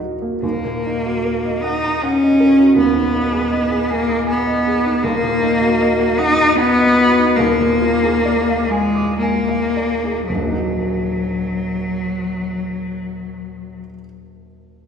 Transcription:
0.00 0.39 D#1 soft
0.00 0.39 D#2 soft
0.00 0.45 A#2 soft
0.00 0.45 D#3 soft
0.00 0.22 A#3 soft
0.00 0.46 D#4 soft
0.00 0.46 F#4 soft
0.00 0.46 A#4 soft
0.22 0.43 A#3 soft
0.42 2.72 D#1 soft
0.42 2.73 D#2 medium
0.42 1.63 A#3 medium
0.65 0.96 A#2 soft
0.86 1.16 D#4 soft
1.06 1.36 F#4 soft
1.25 1.55 A#4 soft
1.45 1.75 D#5 soft
1.61 2.03 D#4 medium
1.61 1.94 F#5 soft
1.84 2.14 A#5 soft
2.01 2.77 C#4 medium
2.01 2.33 F#5 soft
2.22 2.51 D#5 soft
2.40 2.70 A#4 soft
2.58 2.77 F#4 soft
2.75 4.98 D#1 medium
2.75 4.98 D#2 soft
2.75 3.91 B3 medium
2.95 3.25 D#3 soft
3.14 3.44 D#4 soft
3.32 3.63 G#4 soft
3.51 3.81 D#5 soft
3.71 4.01 G#4 soft
3.90 4.27 A#3 loud
3.90 4.20 G#5 medium
4.09 4.39 D#6 medium
4.27 5.05 B3 loud
4.27 4.57 G#5 medium
4.47 4.77 D#5 medium
4.66 4.96 G#4 medium
4.85 5.03 D#4 medium
5.03 7.33 D#1 medium
5.03 7.33 D#2 medium
5.03 6.19 A#3 loud
5.23 5.53 A#2 medium
5.42 5.72 D#4 medium
5.62 5.91 F#4 medium
5.80 6.10 D#5 medium
6.00 6.30 F#4 medium
6.18 6.57 D#4 loud
6.18 6.49 F#5 medium
6.38 6.69 D#6 medium
6.56 7.37 B3 loud
6.56 6.89 F#5 medium
6.79 7.09 D#5 medium
6.98 7.29 F#4 medium
7.19 7.38 D#4 medium
7.36 10.26 D#1 medium
7.36 8.70 A#3 loud
7.40 10.27 D#2 medium
7.60 7.93 A#2 medium
7.81 8.15 F4 medium
8.03 8.38 G#4 medium
8.25 8.61 D5 medium
8.49 8.85 F5 medium
8.69 9.18 G#3 loud
8.69 9.10 G#5 medium
8.95 9.36 D6 medium
9.19 10.26 A#3 medium
9.19 9.64 G#5 medium
9.48 9.93 F5 soft
9.77 10.19 D5 soft
10.04 10.29 G#4 soft
10.27 13.80 D#1 medium
10.27 13.79 F#3 medium
10.34 13.85 A#1 soft
10.38 13.89 F#3 soft
10.43 13.94 A#3 soft
10.48 13.99 D#4 soft
10.53 14.04 F#4 soft

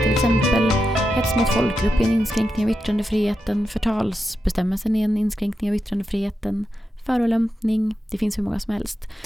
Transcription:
0.00 0.19 C2 medium
0.00 0.44 C3 medium
0.00 0.43 D3 medium
0.00 0.17 G3 medium
0.00 0.45 D4 medium
0.00 0.71 E4 medium
0.00 0.41 A4 medium
0.00 0.39 C5 medium
0.00 0.27 C5 medium
0.16 0.71 G3 medium
0.16 kick medium
0.16 cross-stick medium
0.16 low agogo medium
0.16 shekere medium
0.30 0.41 C2 medium
0.30 0.41 C5 medium
0.41 0.67 E3 medium
0.41 0.72 D4 medium
0.41 0.67 B4 medium
0.41 0.95 D5 medium
0.41 closed hi-hat soft
0.41 high conga medium
0.41 low conga medium
0.41 shekere medium
0.46 0.94 B4 medium
0.69 1.04 G1 medium
0.69 1.74 G2 medium
0.69 1.49 D3 medium
0.69 1.22 B3 medium
0.69 1.50 D4 medium
0.69 0.95 G4 medium
0.69 0.96 G4 medium
0.69 kick medium
0.69 cross-stick medium
0.69 low conga medium
0.69 low agogo medium
0.69 shekere medium
0.95 1.09 A4 medium
0.95 1.48 C5 medium
0.95 1.46 E5 medium
0.95 cross-stick medium
0.95 closed hi-hat soft
0.95 low conga medium
0.95 low agogo medium
0.95 shekere medium
1.10 1.44 E1 medium
1.10 1.22 B4 medium
1.23 1.74 B3 medium
1.23 1.49 G4 medium
1.23 kick medium
1.23 shekere medium
1.38 cross-stick medium
1.38 low agogo medium
1.49 1.74 G1 medium
1.49 1.76 D3 medium
1.49 2.31 D4 medium
1.49 2.28 A4 medium
1.49 1.76 B4 medium
1.49 2.29 D5 medium
1.49 closed hi-hat soft
1.49 low conga medium
1.49 shekere medium
1.76 2.35 D2 medium
1.76 2.85 D3 medium
1.76 2.04 F#4 medium
1.76 1.90 A4 medium
1.76 kick medium
1.76 cross-stick medium
1.76 low agogo medium
1.76 shekere medium
1.92 2.04 C5 medium
1.92 high conga medium
2.04 2.57 F#4 medium
2.04 2.18 D5 medium
2.04 kick medium
2.04 closed hi-hat soft
2.04 high conga medium
2.04 shekere medium
2.20 2.31 B4 medium
2.30 2.57 A4 medium
2.30 2.70 A4 medium
2.30 2.69 D5 medium
2.30 kick medium
2.30 cross-stick medium
2.30 low agogo medium
2.30 shekere medium
2.46 2.56 D2 medium
2.57 2.81 D2 medium
2.57 2.82 A3 medium
2.57 2.82 F#4 medium
2.57 closed hi-hat soft
2.57 high conga medium
2.57 low conga medium
2.57 shekere medium
2.70 2.84 G4 medium
2.70 3.22 B4 medium
2.70 3.21 E5 medium
2.84 3.20 D2 medium
2.84 4.72 D3 medium
2.84 3.12 G4 medium
2.84 3.10 A4 medium
2.84 kick medium
2.84 cross-stick medium
2.84 low conga medium
2.84 low agogo medium
2.84 shekere medium
3.12 3.25 G4 medium
3.12 3.65 G4 medium
3.12 cross-stick medium
3.12 closed hi-hat soft
3.12 low conga medium
3.12 low agogo medium
3.12 shekere medium
3.24 3.60 E2 medium
3.24 3.38 G4 medium
3.24 3.38 C5 medium
3.24 3.36 E5 medium
3.24 high conga medium
3.24 shekere soft
3.37 3.94 B3 medium
3.37 3.65 A4 medium
3.37 3.77 B4 medium
3.37 3.76 D5 medium
3.37 kick soft
3.37 shekere medium
3.53 cross-stick medium
3.53 high conga medium
3.53 low agogo medium
3.65 3.89 D2 medium
3.65 4.46 G3 medium
3.65 3.90 G4 medium
3.65 3.91 B4 medium
3.65 closed hi-hat soft
3.65 low conga medium
3.65 shekere medium
3.78 3.85 D5 medium
3.78 3.83 F#5 medium
3.92 4.51 C2 medium
3.92 4.75 C3 medium
3.92 4.72 D4 medium
3.92 4.18 C5 medium
3.92 4.70 E5 medium
3.92 4.69 G5 medium
3.92 kick medium
3.92 cross-stick medium
3.92 low agogo medium
3.92 shekere medium
4.06 high conga medium
4.19 4.33 D5 medium
4.19 closed hi-hat soft
4.19 high conga medium
4.19 shekere medium
4.34 4.60 C5 medium
4.34 shekere soft
4.47 7.17 G3 medium
4.47 kick medium
4.47 cross-stick medium
4.47 low agogo medium
4.47 shekere medium
4.62 4.72 C2 medium
4.62 4.74 C5 medium
4.71 4.97 C2 medium
4.71 4.97 E3 soft
4.71 4.97 D4 soft
4.71 5.00 B4 medium
4.71 closed hi-hat soft
4.71 high conga medium
4.71 low conga medium
4.71 shekere medium
4.89 shekere soft

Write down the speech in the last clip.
Till exempel hets mot folkgrupp är en inskränkning av yttrandefriheten. Förtalsbestämmelsen är en inskränkning av yttrandefriheten. Förolämpning, det finns hur många som helst.